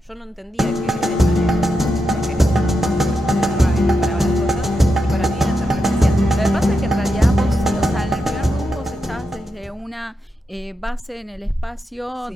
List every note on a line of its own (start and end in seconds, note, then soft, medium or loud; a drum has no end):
0.59 1.16 A#2 medium
0.59 1.00 A3 medium
0.59 1.00 D4 medium
0.59 1.00 F4 medium
0.59 pandeiro medium
0.59 tamborim medium
0.59 maracas medium
0.59 surdo medium
0.75 pandeiro soft
0.75 maracas soft
0.89 pandeiro medium
0.89 tamborim medium
0.89 maracas medium
1.02 1.29 A3 medium
1.02 1.29 D4 medium
1.02 1.29 F4 medium
1.02 pandeiro medium
1.02 tamborim medium
1.02 maracas medium
1.19 1.77 F3 medium
1.19 pandeiro medium
1.19 maracas medium
1.19 surdo medium
1.35 1.75 A3 medium
1.35 1.75 D4 medium
1.35 1.76 F4 medium
1.35 pandeiro soft
1.35 maracas soft
1.49 pandeiro medium
1.49 tamborim medium
1.49 surdo soft
1.63 pandeiro medium
1.63 tamborim medium
1.63 maracas medium
1.63 surdo soft
1.80 2.37 A#2 medium
1.80 1.98 A3 medium
1.80 1.98 D4 medium
1.80 1.98 F4 medium
1.80 pandeiro medium
1.80 maracas medium
1.80 surdo medium
1.96 pandeiro soft
1.96 maracas soft
2.09 2.37 A3 medium
2.09 2.38 D4 medium
2.09 2.38 F4 medium
2.09 pandeiro medium
2.09 tamborim medium
2.09 maracas medium
2.23 pandeiro medium
2.23 maracas medium
2.23 surdo soft
2.40 2.97 F3 medium
2.40 pandeiro medium
2.40 maracas medium
2.40 surdo medium
2.56 2.81 A3 medium
2.56 2.81 D4 medium
2.56 2.81 F4 medium
2.56 pandeiro soft
2.56 tamborim medium
2.56 maracas soft
2.69 pandeiro medium
2.69 maracas medium
2.83 3.28 G3 medium
2.83 3.28 D4 medium
2.83 3.29 F4 medium
2.83 pandeiro medium
2.83 tamborim medium
2.83 maracas medium
2.83 surdo soft
3.00 3.57 A#2 medium
3.00 pandeiro medium
3.00 tamborim medium
3.00 maracas medium
3.00 surdo medium
3.16 pandeiro soft
3.16 maracas soft
3.29 3.58 G3 medium
3.29 3.58 D4 medium
3.29 3.58 F4 medium
3.29 pandeiro medium
3.29 tamborim medium
3.29 maracas medium
3.43 pandeiro medium
3.43 tamborim medium
3.43 maracas medium
3.60 4.18 A#2 medium
3.60 pandeiro medium
3.60 maracas medium
3.60 surdo loud
3.76 4.16 G3 medium
3.76 4.16 D4 medium
3.76 4.17 F4 medium
3.76 pandeiro soft
3.76 maracas soft
3.89 pandeiro medium
3.89 tamborim medium
3.89 surdo soft
4.03 pandeiro medium
4.03 tamborim medium
4.03 maracas medium
4.03 surdo soft
4.20 4.78 A#2 medium
4.20 4.61 G3 medium
4.20 4.61 D4 medium
4.20 4.62 F4 medium
4.20 pandeiro medium
4.20 maracas medium
4.20 surdo medium
4.36 pandeiro soft
4.36 maracas soft
4.49 pandeiro medium
4.49 tamborim medium
4.49 maracas medium
4.64 5.05 G3 medium
4.64 5.06 D4 medium
4.64 5.06 F4 medium
4.64 pandeiro medium
4.64 maracas medium
4.64 surdo soft
4.80 5.38 A#2 medium
4.80 pandeiro medium
4.80 maracas medium
4.80 surdo loud
4.96 pandeiro soft
4.96 tamborim medium
4.96 maracas soft
5.10 5.29 G3 medium
5.10 5.29 D4 medium
5.10 5.29 F4 medium
5.10 pandeiro medium
5.24 pandeiro medium
5.24 tamborim medium
5.24 maracas medium
5.24 surdo soft
5.41 5.99 C3 medium
5.41 5.82 G3 medium
5.41 5.82 A#3 medium
5.41 5.82 E4 medium
5.41 pandeiro medium
5.41 tamborim medium
5.41 maracas medium
5.41 surdo medium
5.57 pandeiro soft
5.57 maracas soft
5.70 pandeiro medium
5.70 tamborim medium
5.85 6.11 G3 medium
5.85 6.11 A#3 medium
5.85 6.12 E4 medium
5.85 pandeiro medium
5.85 tamborim medium
5.85 maracas medium
6.02 6.59 G2 medium
6.02 pandeiro medium
6.02 maracas medium
6.02 surdo loud
6.17 6.42 G3 medium
6.17 6.43 A#3 medium
6.17 6.43 E4 medium
6.17 pandeiro soft
6.17 maracas soft
6.31 pandeiro medium
6.31 tamborim medium
6.31 maracas medium
6.31 surdo soft
6.45 6.56 G3 medium
6.45 6.57 A#3 medium
6.45 6.57 E4 medium
6.45 pandeiro medium
6.45 tamborim medium
6.45 maracas medium
6.45 surdo soft
6.62 7.19 C3 medium
6.62 6.80 G3 medium
6.62 6.80 A#3 medium
6.62 6.80 E4 medium
6.62 pandeiro medium
6.62 maracas medium
6.62 surdo medium
6.78 pandeiro soft
6.78 maracas soft
6.91 7.32 G3 medium
6.91 7.32 A#3 medium
6.91 7.33 E4 medium
6.91 pandeiro medium
6.91 tamborim medium
7.05 pandeiro medium
7.05 maracas medium
7.05 surdo soft
7.22 7.80 G2 medium
7.22 pandeiro medium
7.22 maracas medium
7.22 surdo loud
7.38 7.63 G3 medium
7.38 7.63 A#3 medium
7.38 7.64 E4 medium
7.38 pandeiro soft
7.38 tamborim medium
7.38 maracas soft
7.52 pandeiro medium
7.66 8.22 C4 medium
7.66 8.22 D#4 medium
7.66 8.22 A4 medium
7.66 pandeiro medium
7.66 tamborim medium
7.66 maracas medium
7.66 surdo soft
7.83 8.40 F3 medium
7.83 pandeiro medium
7.83 tamborim medium
7.83 maracas medium
7.83 surdo medium
7.99 pandeiro soft
7.99 maracas soft
8.12 pandeiro medium
8.12 tamborim medium
8.26 8.52 C4 medium
8.26 8.52 D#4 medium
8.26 8.53 A4 medium
8.26 pandeiro medium
8.26 tamborim medium
8.26 maracas medium
8.43 9.00 C3 medium
8.43 pandeiro medium
8.43 maracas medium
8.43 surdo medium
8.58 8.99 C4 medium
8.58 8.99 D#4 medium
8.58 8.99 A4 medium
8.58 pandeiro soft
8.58 maracas soft
8.72 pandeiro medium
8.72 tamborim medium
8.72 surdo soft
8.86 pandeiro medium
8.86 tamborim medium
8.86 maracas medium
8.86 surdo soft
9.03 9.60 F3 medium
9.03 9.21 C4 medium
9.03 9.21 D#4 medium
9.03 9.21 A4 medium
9.03 pandeiro medium
9.03 maracas medium
9.03 surdo medium
9.19 pandeiro soft
9.19 maracas soft
9.32 9.61 C4 medium
9.32 9.61 D#4 medium
9.32 9.62 A4 medium
9.32 pandeiro medium
9.32 tamborim medium
9.32 maracas medium
9.47 pandeiro medium
9.47 maracas medium
9.47 surdo soft
9.63 10.21 C3 medium
9.63 pandeiro medium
9.63 maracas medium
9.63 surdo loud
9.79 10.04 C4 medium
9.79 10.05 D#4 medium
9.79 10.05 A4 medium
9.79 pandeiro soft
9.79 tamborim medium
9.79 maracas soft
9.93 pandeiro medium
9.93 maracas medium
9.93 surdo soft
10.07 10.18 C4 medium
10.07 10.18 D#4 medium
10.07 10.18 A4 medium
10.07 pandeiro medium
10.07 tamborim medium
10.07 maracas medium
10.07 surdo soft